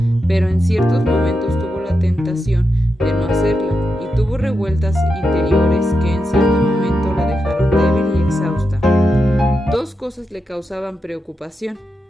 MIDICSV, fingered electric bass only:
0, 0, Header, 1, 3, 480
1, 0, Start_track
1, 0, Key_signature, -3, "major"
1, 0, Tempo, 555556
1, 917, Time_signature, 4, 2, 24, 8
1, 8433, End_track
2, 0, Start_track
2, 0, Title_t, "Fingered electric bass"
2, 0, Program_c, 0, 33
2, 0, Note_on_c, 0, 46, 92
2, 143, Note_off_c, 0, 46, 0
2, 198, Note_on_c, 0, 41, 82
2, 384, Note_off_c, 0, 41, 0
2, 437, Note_on_c, 0, 41, 91
2, 623, Note_off_c, 0, 41, 0
2, 677, Note_on_c, 0, 46, 77
2, 863, Note_off_c, 0, 46, 0
2, 919, Note_on_c, 0, 39, 97
2, 1104, Note_off_c, 0, 39, 0
2, 1279, Note_on_c, 0, 39, 85
2, 1372, Note_off_c, 0, 39, 0
2, 1640, Note_on_c, 0, 41, 80
2, 1825, Note_off_c, 0, 41, 0
2, 1884, Note_on_c, 0, 51, 95
2, 2068, Note_off_c, 0, 51, 0
2, 2122, Note_on_c, 0, 34, 83
2, 2493, Note_off_c, 0, 34, 0
2, 2596, Note_on_c, 0, 31, 76
2, 2783, Note_off_c, 0, 31, 0
2, 2839, Note_on_c, 0, 32, 104
2, 3025, Note_off_c, 0, 32, 0
2, 3204, Note_on_c, 0, 32, 85
2, 3388, Note_off_c, 0, 32, 0
2, 3567, Note_on_c, 0, 34, 92
2, 3657, Note_off_c, 0, 34, 0
2, 3691, Note_on_c, 0, 32, 79
2, 3780, Note_off_c, 0, 32, 0
2, 3808, Note_on_c, 0, 44, 100
2, 3990, Note_off_c, 0, 44, 0
2, 4042, Note_on_c, 0, 39, 90
2, 4413, Note_off_c, 0, 39, 0
2, 4518, Note_on_c, 0, 38, 84
2, 4704, Note_off_c, 0, 38, 0
2, 4757, Note_on_c, 0, 39, 91
2, 4944, Note_off_c, 0, 39, 0
2, 5114, Note_on_c, 0, 39, 86
2, 5302, Note_off_c, 0, 39, 0
2, 5472, Note_on_c, 0, 38, 100
2, 5567, Note_off_c, 0, 38, 0
2, 5596, Note_on_c, 0, 38, 89
2, 5690, Note_off_c, 0, 38, 0
2, 5716, Note_on_c, 0, 50, 112
2, 5903, Note_off_c, 0, 50, 0
2, 5953, Note_on_c, 0, 38, 89
2, 6141, Note_off_c, 0, 38, 0
2, 6197, Note_on_c, 0, 38, 95
2, 6476, Note_off_c, 0, 38, 0
2, 6558, Note_on_c, 0, 36, 94
2, 6651, Note_off_c, 0, 36, 0
2, 6673, Note_on_c, 0, 39, 106
2, 6860, Note_off_c, 0, 39, 0
2, 7034, Note_on_c, 0, 39, 95
2, 7128, Note_off_c, 0, 39, 0
2, 7154, Note_on_c, 0, 51, 104
2, 7341, Note_off_c, 0, 51, 0
2, 7398, Note_on_c, 0, 31, 94
2, 7583, Note_off_c, 0, 31, 0
2, 7637, Note_on_c, 0, 41, 105
2, 7822, Note_off_c, 0, 41, 0
2, 7877, Note_on_c, 0, 36, 90
2, 8249, Note_off_c, 0, 36, 0
2, 8355, Note_on_c, 0, 38, 86
2, 8433, Note_off_c, 0, 38, 0
2, 8433, End_track
3, 0, Start_track
3, 0, Title_t, "Muted fingered electric bass strokes"
3, 1521, Note_on_c, 9, 29, 47
3, 1607, Note_off_c, 9, 29, 0
3, 8433, End_track
0, 0, End_of_file